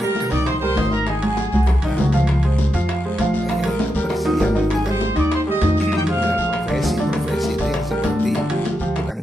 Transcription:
0.00 upright piano G3 G4 A#4, trumpet section A#4 A#5, high bongo, high conga, high timbale
0.15 high bongo, high conga, short guiro
0.30 upright bass C2, upright piano D#3 D#4 D#5, trumpet section D5 D6, high timbale, short guiro
0.45 trumpet section C5 C6, high bongo, high conga, high timbale, long guiro
0.60 upright piano G3 G4 A#4, trumpet section C5 C6, high bongo, high conga
0.75 upright bass G#1, upright piano D#3 D#4 D#5, high bongo, low bongo, high conga, high timbale, low timbale, short guiro
0.90 trumpet section A#4 A#5, high bongo, high conga, short guiro
1.05 upright piano D#3 D#4 D#5, trumpet section G#4 G#5, high bongo, high conga, high timbale, long guiro
1.21 upright piano F#3 F#4 G#4, trumpet section G#4 G#5, high bongo, high conga, high timbale
1.37 high bongo, high conga, high timbale, short guiro
1.52 upright bass C2, upright piano F#3 F#4 G#4, high conga, short guiro
1.67 high bongo, high timbale, long guiro
1.82 upright bass A#1, upright piano D#3 D#4 D#5, high bongo, high conga, high timbale
1.97 upright bass C#2, upright piano F#3 F#4 G#4, high bongo, low bongo, high conga, low timbale, short guiro
2.12 upright piano F3 F4 F5, high bongo, high timbale, short guiro
2.27 high bongo, high timbale, long guiro
2.43 upright piano G#3 G#4 C5, high bongo, high conga, high timbale
2.58 high bongo, high conga, short guiro
2.73 upright bass F2, upright piano F3 F4 F5, high conga, high timbale, short guiro
2.88 high bongo, high conga, high timbale, long guiro
3.04 upright piano G#3 G#4 C5, high bongo, high conga
3.18 upright bass A#1, upright piano F3 F4 F5, high bongo, low bongo, high conga, high timbale, short guiro
3.34 high bongo, high conga, short guiro
3.49 upright piano F3 F4 F5, high bongo, high conga, high timbale, long guiro
3.64 upright piano G#3 G#4 A#4, high bongo, high conga, high timbale
3.79 high bongo, high conga, high timbale, short guiro
3.94 upright bass D#2, upright piano G3 G4 A#4, high conga, short guiro
4.10 high bongo, high conga, low timbale, long guiro
4.25 upright piano D#3 D#4 D#5, high bongo, high conga, low timbale
4.39 upright bass G#1, upright piano G3 G4 A#4, high bongo, low bongo, high conga, low timbale, short guiro
4.55 upright piano D#3 D#4 D#5, high bongo, high conga, low timbale, short guiro
4.70 trumpet section G#4 G#5, high bongo, high conga, high timbale, long guiro
4.86 upright piano G#3 G4 G#4, trumpet section C5 C6, high bongo, high conga, high timbale
5.01 high bongo, high conga, short guiro
5.15 upright bass D#2, upright piano D#3 D#4 D#5, trumpet section D5 D6, high timbale, short guiro
5.31 trumpet section C5 C6, high bongo, high conga, high timbale, long guiro
5.46 upright piano G3 G4 G#4, trumpet section D#5 D#6, high bongo, high conga
5.61 upright bass F2, upright piano D#3 D#4 D#5, high bongo, low bongo, high conga, high timbale, low timbale, short guiro
5.77 trumpet section D#5 D#6, high bongo, high conga, short guiro
5.92 upright piano D#3 D#4 D#5, trumpet section G4 G5, high bongo, high conga, high timbale, long guiro
6.07 upright piano G#3 G#4 C5, trumpet section F5, high bongo, high timbale
6.22 high bongo, high conga, high timbale, short guiro
6.37 upright bass A#1, upright piano F3 F4 G#4, high conga, short guiro
6.52 high bongo, high conga, high timbale, long guiro
6.68 upright bass D2, upright piano D3 D4 D5, high bongo, high conga, high timbale
6.82 upright bass D#2, upright piano F3 F4 G#4, high bongo, low bongo, high conga, low timbale, short guiro
6.98 upright piano D3 D4 D5, high bongo, high conga, high timbale, short guiro
7.13 high bongo, high conga, high timbale, long guiro
7.28 upright piano G3 G4 A#4, high bongo, high timbale
7.43 high bongo, high conga, short guiro
7.58 upright bass A#1, upright piano D3 D4 D5, high conga, high timbale, short guiro
7.73 high bongo, high conga, high timbale, long guiro
7.90 upright piano G3 G4 A#4, high bongo, high conga
8.03 upright bass G1, upright piano D3 D4 D5, high bongo, low bongo, high conga, high timbale, short guiro
8.19 high bongo, high conga, short guiro
8.34 upright piano D3 D4 D5, high bongo, high conga, high timbale, long guiro
8.50 upright piano F3 F4 G4, high bongo, high conga, high timbale
8.64 high bongo, high conga, high timbale, short guiro
8.79 upright bass D2, upright piano F3 F4 G4, high conga, short guiro
8.95 high bongo, high conga, high timbale, long guiro

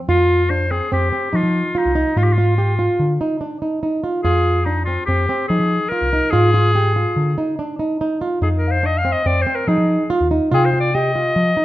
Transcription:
0.09 picked electric bass F2, nylon-string guitar F4, clarinet F4
0.50 nylon-string guitar D4, clarinet C5
0.71 nylon-string guitar C4, clarinet G#4
0.92 picked electric bass F2, nylon-string guitar C4, clarinet G4
1.13 nylon-string guitar C4
1.33 picked electric bass F3, nylon-string guitar D#4, clarinet F4
1.43 picked electric bass F3
1.75 clarinet D#4, nylon-string guitar F4
1.85 picked electric bass C2
1.95 nylon-string guitar D#4
2.16 picked electric bass G#2, nylon-string guitar F4, clarinet F4
2.23 clarinet G4
2.32 clarinet F4
2.38 nylon-string guitar F4
2.58 nylon-string guitar G4
2.79 nylon-string guitar F4
2.99 picked electric bass D3
3.21 nylon-string guitar D#4
3.41 nylon-string guitar D4
3.62 nylon-string guitar D#4
3.83 nylon-string guitar D#4
4.04 nylon-string guitar F4
4.24 picked electric bass F2, nylon-string guitar F4, clarinet G#4
4.65 nylon-string guitar D4, clarinet D#4
4.85 nylon-string guitar C4, clarinet F4
5.06 picked electric bass F2, nylon-string guitar C4, clarinet G4
5.29 nylon-string guitar C4
5.48 picked electric bass F3, nylon-string guitar D#4, clarinet G#4
5.60 picked electric bass F3
5.89 nylon-string guitar F4, clarinet A#4
6.02 picked electric bass C2
6.13 nylon-string guitar D#4
6.31 picked electric bass G#2, nylon-string guitar F4, clarinet G#4
6.54 nylon-string guitar F4
6.75 nylon-string guitar G4
6.96 nylon-string guitar F4
7.16 picked electric bass D3
7.38 nylon-string guitar D#4
7.59 nylon-string guitar D4
7.79 nylon-string guitar D#4
8.01 nylon-string guitar D#4
8.21 nylon-string guitar F4
8.41 picked electric bass F2, nylon-string guitar D#4, clarinet G#4
8.57 clarinet A#4
8.68 clarinet C5, celesta F5
8.83 nylon-string guitar D4, clarinet D#5
8.98 clarinet F5
9.05 nylon-string guitar C4
9.12 clarinet D#5
9.26 picked electric bass F2, nylon-string guitar C4, clarinet D5
9.41 clarinet C5
9.47 nylon-string guitar C4
9.55 clarinet A#4
9.67 picked electric bass F3, nylon-string guitar D#4, clarinet G#4
9.78 picked electric bass F3
10.10 nylon-string guitar F4
10.21 picked electric bass D#2
10.31 nylon-string guitar D#4
10.52 picked electric bass C3, nylon-string guitar F4, clarinet G#4, celesta G5
10.65 clarinet C5
10.74 nylon-string guitar F4
10.80 clarinet D5
10.95 nylon-string guitar G4, clarinet D#5
11.16 nylon-string guitar F4
11.36 picked electric bass F3
11.57 nylon-string guitar D#4

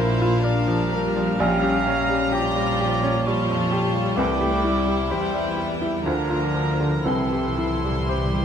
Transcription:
Already playing: double bass section A#1, grand piano A#1 F3 D4 F4, cello section A#2, viola section A#3, french horn section A#3 D4, cor anglais C5, violin section F5
0.00 violin section E4, grand piano A#4
0.21 grand piano F4
0.42 viola section G3, violin section D4, grand piano D4, cor anglais A#4
0.67 grand piano F3
0.92 grand piano A#4
1.16 grand piano F3
1.39 grand piano A#1, double bass section A#1, cello section A#2, french horn section G3 C#4, bassoon G3, violin section C#4 A#5, clarinet C#4, cor anglais F5, flute section G5
1.63 grand piano G4
1.87 violin section C#4, grand piano C#4
2.09 grand piano G3
2.32 viola section F3, violin section F4, grand piano G4, cor anglais D5
2.56 grand piano G3
2.80 grand piano G4
3.03 grand piano C#4
3.25 viola section F3, grand piano G3, violin section F4 A5, cor anglais C#5
3.50 grand piano F2
3.72 viola section G3, grand piano G4
3.95 grand piano G3
4.16 grand piano C2, double bass section C2, cello section C3, bassoon E3, viola section A3, clarinet C4, french horn section E4, violin section E4 G5, cor anglais D5, flute section G5
4.41 grand piano G4
4.64 viola section G3, grand piano E4
4.87 grand piano G3
5.10 double bass section E2, cello section E3, viola section G3, grand piano G4, cor anglais C5, violin section G5
5.35 grand piano G3
5.56 grand piano G4
5.82 grand piano E4
6.05 double bass section D2, grand piano D2, cello section D3, bassoon F3, viola section F3, french horn section F3 F4, clarinet D4, violin section D4 A#5, cor anglais A#4, flute section F5
6.30 grand piano F4
6.55 grand piano F3
6.80 grand piano D3
7.05 double bass section C2, grand piano C2, cello section C3, timpani C3, bassoon E3, viola section E3, clarinet C4, violin section E4 C6, french horn section G4, cor anglais A4, flute section G5
7.14 timpani C3
7.31 timpani C3, grand piano G4
7.49 timpani C3
7.58 timpani C3, grand piano E4
7.66 timpani C3
7.74 timpani C3
7.83 timpani C3, grand piano G3
7.92 timpani C3
8.00 timpani C3
8.09 timpani C3, french horn section G3, cor anglais G4, grand piano C5
8.17 timpani C3
8.25 timpani C3
8.33 timpani C3, grand piano G3

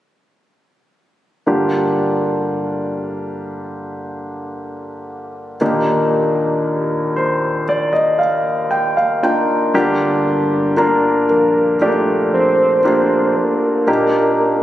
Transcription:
1.47 grand piano G2 D3 A#3 D4 F4 G4
5.61 grand piano D#2 A#2 A#3 D4 D#4 G4
7.16 grand piano C5
7.69 grand piano D5
7.93 grand piano D#5
8.19 grand piano F5
8.71 grand piano G5
8.97 grand piano F5
9.23 grand piano A#3 D4 D#4 F4 G5
9.74 sub bass G1, grand piano G2 D3 A#3 D4 F4 G4
10.77 grand piano A#3 D4 F4 A#4
11.29 sub bass A#1, soft synth lead A#4
11.81 grand piano A3 D4 F4 G4, soft synth lead D5
11.88 grand piano A#3
12.33 sub bass A#1, soft synth lead C5
12.85 grand piano A#3 D4 F4 G4
13.36 soft synth lead A#4
13.87 sub bass D#1, grand piano A#2 A#3 D4 D#4 G4

